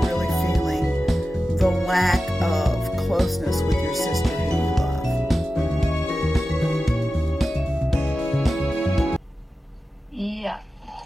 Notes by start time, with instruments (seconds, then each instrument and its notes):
Already playing: french horn section E3 C#4 F#4 G#4, grand piano F#3 C#4 E4 G#4, string section B4 B5
0.02 vibraphone E5, kick, snare, tambourine
0.16 fingered electric bass E1, closed hi-hat
0.28 fingered electric bass E2, grand piano F#3 C#4 E4 G#4, open hi-hat
0.32 vibraphone F#5
0.42 closed hi-hat
0.55 fingered electric bass D#2, kick, closed hi-hat
0.69 closed hi-hat
0.81 fingered electric bass C#2, vibraphone B4, open hi-hat
0.95 closed hi-hat
1.08 fingered electric bass E2, kick, snare, tambourine
1.22 closed hi-hat
1.34 fingered electric bass E1, open hi-hat
1.49 fingered electric bass F1, closed hi-hat
1.60 fingered electric bass F#1, grand piano F#3 C#4 E4 A#4, french horn section F#3 E4 A#4, string section C#5 C#6, vibraphone C#5, kick, closed hi-hat
1.75 closed hi-hat
1.87 grand piano F#3 C#4 E4 A#4, vibraphone F#5, open hi-hat
2.01 fingered electric bass F#1, closed hi-hat
2.13 vibraphone E5, kick, snare, tambourine
2.27 fingered electric bass F#1, closed hi-hat
2.39 fingered electric bass F#2, grand piano F#3 C#4 E4 F4, vibraphone E5, open hi-hat
2.48 grand piano F#4
2.52 closed hi-hat
2.66 fingered electric bass A#1, kick, closed hi-hat
2.80 closed hi-hat
2.92 fingered electric bass F#1, vibraphone A#4, open hi-hat
3.06 closed hi-hat
3.19 fingered electric bass F#1, kick, snare, tambourine
3.33 closed hi-hat
3.44 fingered electric bass E1, french horn section E3 F#4 G#4, grand piano F#3 C#4 E4 F#4, string section B4 B5, open hi-hat
3.53 grand piano G#4
3.60 closed hi-hat
3.72 vibraphone C#5, kick, closed hi-hat
3.85 closed hi-hat
3.98 grand piano F#3 C#4 E4 G#4, vibraphone F#5, open hi-hat
4.12 fingered electric bass E1, closed hi-hat
4.25 vibraphone E5, kick, snare, tambourine
4.38 fingered electric bass E1, closed hi-hat
4.51 fingered electric bass E2, grand piano F#3 C#4 E4 G4, vibraphone F#5, open hi-hat
4.59 grand piano G#4
4.64 closed hi-hat
4.77 fingered electric bass C#2, kick, closed hi-hat
4.92 closed hi-hat
5.04 fingered electric bass B1, vibraphone E5, open hi-hat
5.17 closed hi-hat
5.30 fingered electric bass E2, kick, snare, tambourine
5.44 closed hi-hat
5.55 fingered electric bass D#2, grand piano E3 C#4 D#4 G4, french horn section E3 D#4 G4, string section C#5 C#6, snare, open hi-hat
5.70 fingered electric bass D2, closed hi-hat
5.83 fingered electric bass D#2, vibraphone D#5, kick, closed hi-hat
5.96 closed hi-hat
6.09 grand piano E3 C#4 D#4 G4, vibraphone A#4, open hi-hat
6.23 fingered electric bass D#2, closed hi-hat
6.35 kick, snare, tambourine
6.49 fingered electric bass D#2, vibraphone B4, closed hi-hat
6.61 fingered electric bass D#3, grand piano E3 C#4 D#4 G4, open hi-hat
6.75 closed hi-hat
6.87 fingered electric bass A#2, vibraphone C#5, kick, closed hi-hat
7.02 closed hi-hat
7.14 fingered electric bass D#2, open hi-hat
7.28 closed hi-hat
7.41 vibraphone D#5, kick, snare, tambourine
7.55 fingered electric bass C#2, vibraphone E5, closed hi-hat
7.66 fingered electric bass C#2, open hi-hat
7.81 fingered electric bass C2, closed hi-hat
7.93 fingered electric bass C#2, french horn section C#3 G#3 B3 E4, grand piano E3 G#3 B3 C#4 G#4, string section E4 C#5 G#5, vibraphone D#5, kick, crash
8.06 closed hi-hat
8.19 open hi-hat
8.33 fingered electric bass C#3, closed hi-hat
8.45 vibraphone C#5, kick, snare, tambourine
8.60 fingered electric bass C#2, closed hi-hat
8.72 open hi-hat
8.85 fingered electric bass F#2, closed hi-hat
8.98 grand piano E3 G#3 B3 C#4 F#4, vibraphone G#5, kick, closed hi-hat
9.06 grand piano G#4
9.12 fingered electric bass E2, closed hi-hat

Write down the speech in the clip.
really feeling the lack of closeness with your sister who you love. Yeah,